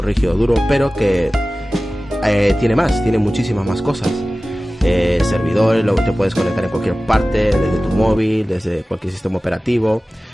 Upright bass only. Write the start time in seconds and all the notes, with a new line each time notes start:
Already playing: F#1
0.17 F#1
0.56 G#1
2.50 G#1
2.89 A#1
4.81 G#1
5.20 A#1
7.13 F1
7.52 F#1